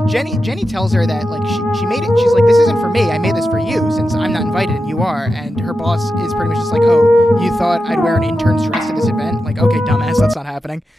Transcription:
0.00 0.58 D#4 medium
0.00 taiko mid medium
0.04 taiko low-mid medium
0.04 taiko high medium
0.22 taiko high soft
0.32 taiko low-mid medium
0.32 taiko mid medium
0.32 taiko high medium
0.51 taiko high soft
0.62 taiko medium
0.62 taiko high medium
0.79 taiko low-mid medium
0.79 taiko mid medium
0.79 taiko high soft
0.91 2.09 G#4 medium
0.91 taiko low-mid loud
0.91 taiko high medium
1.21 taiko low-mid medium
1.21 taiko high medium
1.38 taiko low-mid medium
1.38 taiko high soft
1.49 taiko low-mid medium
1.49 taiko high medium
1.67 taiko low-mid medium
1.78 taiko low-mid medium
1.96 taiko low-mid medium
1.96 taiko high medium
2.07 2.18 A#4 medium
2.07 taiko low-mid medium
2.07 taiko high medium
2.17 2.27 B4 medium
2.26 2.33 A#4 medium
2.26 taiko low-mid medium
2.31 2.38 B4 medium
2.37 2.67 A#4 medium
2.37 taiko low-mid loud
2.37 taiko high medium
2.54 taiko high medium
2.66 2.94 G#4 medium
2.66 taiko low-mid medium
2.66 taiko high medium
2.94 3.25 G#4 medium
2.94 taiko low-mid medium
3.12 taiko high medium
3.24 3.63 E4 medium
3.24 taiko mid medium
3.24 taiko high medium
3.52 taiko mid medium
3.52 taiko high medium
3.63 3.71 E4 medium
3.69 4.09 D#4 medium
3.69 taiko mid medium
3.69 taiko high medium
3.81 taiko mid medium
3.81 taiko high medium
3.99 taiko mid medium
4.10 4.38 D#4 medium
4.10 taiko mid medium
4.10 taiko high medium
4.28 taiko mid medium
4.28 taiko high medium
4.39 4.94 G#4 medium
4.39 taiko mid medium
4.39 taiko high medium
4.57 taiko mid medium
4.68 taiko mid loud
4.68 taiko high soft
4.87 taiko high medium
4.97 taiko mid medium
4.97 taiko high medium
5.26 taiko mid medium
5.26 taiko high medium
5.45 taiko high medium
5.56 6.75 G#4 medium
5.56 taiko low-mid loud
5.56 taiko high medium
5.85 taiko low-mid medium
5.85 taiko high medium
6.02 taiko high soft
6.14 taiko low-mid medium
6.14 taiko high medium
6.31 taiko low-mid medium
6.42 taiko low-mid medium
6.42 taiko high medium
6.72 7.34 A#4 medium
6.72 taiko low-mid medium
6.72 taiko high medium
7.00 taiko low-mid medium
7.00 taiko high medium
7.18 taiko low-mid medium
7.18 taiko high medium
7.29 7.89 G#4 medium
7.29 taiko low-mid medium
7.29 taiko high medium
7.60 taiko high medium
7.88 8.32 E4 medium
7.88 taiko high medium
8.15 taiko low-mid medium
8.15 taiko mid medium
8.15 taiko high medium
8.34 8.68 D#4 medium
8.34 taiko high soft
8.45 taiko low-mid medium
8.45 taiko mid medium
8.45 taiko high medium
8.70 8.78 E4 soft
8.70 taiko rim medium
8.74 9.00 D#4 medium
8.74 taiko rim medium
8.74 taiko high medium
8.92 taiko high medium
8.99 9.06 A#4 medium
8.99 taiko mid medium
9.03 9.38 G#4 medium
9.03 taiko low-mid medium
9.03 taiko high medium
9.31 taiko low-mid medium
9.31 taiko mid medium
9.31 taiko high soft
9.48 taiko low-mid medium
9.48 taiko mid medium
9.48 taiko high medium
9.60 10.21 B4 medium
9.60 taiko low-mid medium
9.60 taiko mid medium
9.60 taiko high medium
9.89 taiko low-mid medium
9.89 taiko mid loud
9.89 taiko high medium
10.07 taiko high medium
10.18 10.34 D#5 medium
10.18 taiko medium
10.18 taiko low-mid loud
10.18 taiko high medium

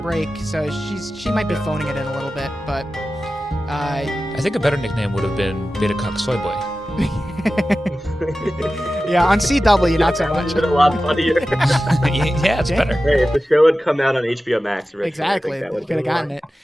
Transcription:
0.00 0.13 G#4 medium
0.10 0.30 G#1 medium
0.10 0.66 G#3 medium
0.10 0.70 C#5 medium
0.40 0.95 G#1 medium
0.68 1.14 G#3 soft
0.68 1.14 C#4 soft
0.68 1.14 F4 soft
0.68 1.21 F5 medium
1.25 1.99 G#1 medium
1.25 1.80 G#3 medium
1.25 1.53 D#5 medium
1.55 1.80 C5 medium
1.81 2.27 D#4 soft
1.81 2.28 G#4 soft
1.81 1.87 A#4 medium
1.81 2.28 C5 soft
1.89 1.96 A#4 medium
1.97 2.04 A#4 medium
2.06 2.12 A#4 medium
2.14 2.19 A#4 medium
2.20 2.26 A#4 medium
2.27 2.33 A#4 medium
2.38 2.58 D#2 medium
2.38 2.93 D#3 medium
2.38 2.90 G#4 medium
2.68 3.21 D#2 medium
2.94 3.39 D#4 soft
2.94 3.22 G4 medium
2.94 3.40 G#4 soft
2.94 3.40 C5 soft
3.23 3.48 G#4 medium
3.51 4.23 D#2 medium
3.51 4.04 D#3 medium
3.72 3.79 F4 medium
3.81 4.05 D#4 medium
4.04 4.50 C#4 medium
4.04 4.50 D#4 soft
4.04 4.51 G4 medium
4.04 4.59 G4 medium
4.61 4.81 A#1 medium
4.61 5.16 A#3 medium
4.61 5.15 A#4 medium
4.90 5.45 A#1 medium
5.18 5.63 C#4 soft
5.18 5.64 D#4 soft
5.18 5.64 G4 soft
5.18 5.70 C#5 medium
5.74 6.49 G#1 medium
5.74 6.30 G#3 medium
5.74 6.04 C5 loud
6.04 6.29 A#4 medium
6.31 6.78 D#4 soft
6.31 6.62 G#4 medium
6.31 6.78 G#4 soft
6.31 6.78 C5 medium
6.61 7.43 C5 medium
6.88 7.08 D#2 medium
6.88 7.46 D#3 medium
7.19 7.75 D#2 medium
7.48 7.94 D#4 soft
7.48 7.94 G#4 soft
7.48 7.95 C5 medium
8.04 8.79 D#2 medium
8.04 8.60 D#3 medium
8.35 8.62 C#5 medium
8.62 9.08 D#4 soft
8.62 9.08 G4 soft
8.62 9.09 A#4 soft
8.62 8.69 D#5 medium
8.70 8.76 D#5 medium
8.77 8.84 D#5 medium
8.86 8.92 D#5 medium
8.93 8.99 D#5 medium
9.00 9.06 D#5 medium
9.07 9.14 D#5 medium
9.19 9.39 A#1 medium
9.19 9.75 A#3 medium
9.19 9.79 F5 loud
9.50 10.04 A#1 medium
9.76 10.22 D#4 soft
9.76 10.22 G4 soft
9.76 10.22 A#4 soft
9.76 9.83 D#5 medium
9.84 9.92 D#5 medium
9.94 10.00 D#5 medium
10.01 10.07 D#5 medium
10.08 10.15 D#5 medium
10.16 10.22 D#5 medium
10.24 10.30 D#5 medium
10.33 11.08 F2 medium
10.33 10.88 F3 medium
10.33 10.62 C5 medium
10.64 10.88 A#4 medium
10.89 11.35 F4 medium
10.89 11.35 G#4 soft
10.89 11.35 C5 soft
10.89 10.98 C5 medium
10.99 11.05 C5 medium
11.06 11.12 C5 medium
11.13 11.21 C5 medium
11.22 11.28 C5 medium
11.29 11.34 C5 medium
11.35 11.42 C5 medium
11.47 11.67 C2 medium
11.47 12.02 C3 medium
11.47 12.00 G#4 medium
11.78 12.33 C2 medium
12.03 12.49 F4 soft
12.03 12.50 G#4 soft
12.03 12.13 A#4 medium
12.03 12.50 C5 soft
12.34 12.60 C5 medium
12.61 13.36 A#1 loud
12.61 13.17 A#3 medium
12.92 13.18 G4 medium
13.18 13.25 G#4 medium
13.18 13.36 G#4 medium
13.18 13.36 A#4 medium
13.18 13.36 D5 medium
13.27 13.33 G#4 medium

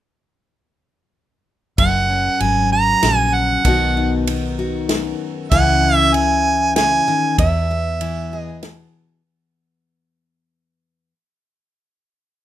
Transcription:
1.78 2.27 F#1 medium
1.78 3.61 F#2 medium
1.78 2.42 F#5 medium
1.78 kick loud
1.78 ride medium
2.10 3.61 C#4 soft
2.40 2.94 G#1 medium
2.40 3.61 F#3 medium
2.40 2.72 G#5 medium
2.40 ride soft
2.72 3.62 F#4 soft
2.72 3.16 A#5 loud
3.03 3.56 A#1 medium
3.03 3.61 C#3 medium
3.03 snare medium
3.03 ride medium
3.16 3.35 G#5 loud
3.34 4.27 F#5 medium
3.65 5.12 B1 medium
3.65 4.27 B2 medium
3.65 4.26 D#3 medium
3.65 5.49 B3 medium
3.65 3.96 D#4 medium
3.65 4.58 F#4 medium
3.65 kick loud
3.65 ride medium
3.97 5.48 D#4 medium
4.27 5.48 D#3 medium
4.27 ride medium
4.59 5.48 F#4 medium
4.89 5.48 F#2 medium
4.89 snare medium
4.89 ride medium
5.51 6.99 C#2 medium
5.51 6.14 C#3 medium
5.51 6.14 E3 medium
5.51 9.03 G#3 medium
5.51 5.82 C#4 medium
5.51 7.11 E4 medium
5.51 5.96 F#5 loud
5.51 kick medium
5.51 ride medium
5.83 7.35 C#4 soft
5.96 6.15 E5 loud
6.14 7.07 E3 medium
6.14 6.75 G#5 loud
6.14 ride soft
6.76 7.07 C#3 medium
6.76 7.34 G#5 medium
6.76 snare medium
6.76 ride soft
7.08 7.39 D#3 medium
7.38 8.86 E2 medium
7.38 11.12 E2 medium
7.38 8.37 E5 medium
7.38 kick loud
7.38 ride medium
7.71 11.12 B3 soft
8.01 9.21 E3 medium
8.01 ride medium
8.33 9.22 G#4 medium
8.37 8.90 D#5 medium
8.63 9.21 B2 medium
8.63 snare medium
8.63 ride medium

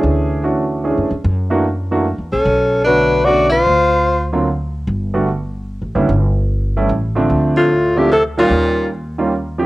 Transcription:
0.00 0.94 D2 medium
0.00 0.41 E3 medium
0.00 0.42 A3 medium
0.00 0.42 C#4 medium
0.00 0.42 D4 medium
0.00 0.42 G#4 medium
0.43 0.82 E3 medium
0.43 0.82 A3 medium
0.43 0.83 C#4 medium
0.43 0.83 D4 medium
0.43 0.83 F#4 medium
0.84 1.08 E3 medium
0.84 1.08 A3 medium
0.84 1.08 C#4 medium
0.84 1.08 D4 medium
0.84 1.08 G#4 medium
0.97 1.10 F#2 medium
1.11 1.23 F2 medium
1.24 2.15 F#2 medium
1.50 1.63 E3 medium
1.50 1.63 A3 medium
1.50 1.63 A#3 medium
1.50 1.64 D4 medium
1.50 1.64 F#4 medium
1.91 2.04 E3 medium
1.91 2.04 A3 medium
1.91 2.04 A#3 medium
1.91 2.04 D4 medium
1.91 2.04 F#4 medium
2.18 2.31 E2 medium
2.32 2.45 A#1 medium
2.32 2.83 C#4 medium
2.32 2.83 A4 medium
2.45 3.63 B1 medium
2.84 3.25 D3 medium
2.84 3.25 A3 medium
2.84 3.25 B3 medium
2.84 3.26 D4 medium
2.84 3.26 F#4 medium
2.84 3.26 B4 loud
2.84 3.26 C#5 medium
3.25 3.50 D3 medium
3.25 3.50 A3 medium
3.25 3.50 B3 medium
3.25 3.50 C#4 medium
3.25 3.49 F#4 medium
3.25 3.50 F#4 medium
3.25 3.51 D5 loud
3.50 4.28 F4 medium
3.50 4.29 C5 loud
3.67 4.84 D2 medium
4.33 4.46 D3 medium
4.33 4.46 F#3 medium
4.33 4.46 A#3 medium
4.33 4.46 C4 medium
4.33 4.46 F4 medium
4.87 5.78 G1 medium
5.14 5.27 D3 medium
5.14 5.27 G3 medium
5.14 5.27 A3 medium
5.14 5.27 B3 medium
5.14 5.27 F#4 medium
5.82 5.94 A1 medium
5.95 6.08 F#1 medium
5.95 6.08 D3 medium
5.95 6.08 G3 medium
5.95 6.08 B3 medium
5.95 6.08 C#4 medium
5.95 6.08 E4 medium
6.09 6.86 G1 medium
6.77 6.89 E3 medium
6.77 6.89 G3 medium
6.77 6.89 A3 medium
6.77 6.89 C#4 medium
6.77 6.89 E4 medium
6.89 7.27 A1 medium
7.15 7.67 D3 medium
7.15 7.68 F3 medium
7.15 7.67 A3 medium
7.15 7.68 C4 medium
7.15 7.68 D4 medium
7.29 8.47 D2 medium
7.56 7.98 A2 medium
7.56 7.99 F4 medium
7.96 8.11 A#2 medium
7.96 8.09 D3 medium
7.96 8.09 F3 medium
7.96 8.10 A3 medium
7.96 8.10 C4 medium
7.96 8.10 E4 medium
7.96 8.11 G4 medium
8.11 8.23 C3 medium
8.11 8.24 A4 loud
8.38 8.88 A#2 medium
8.38 8.89 D#3 medium
8.38 8.89 G3 medium
8.38 8.89 A#3 medium
8.38 8.89 C#4 medium
8.38 8.89 F4 medium
8.50 9.66 D#2 medium
9.18 9.31 D#3 medium
9.18 9.31 G3 medium
9.18 9.31 A#3 medium
9.18 9.31 C#4 medium
9.18 9.31 F4 medium
9.58 9.66 F3 medium
9.58 9.66 A3 medium
9.58 9.66 C4 medium
9.58 9.66 E4 medium
9.58 9.66 G4 medium

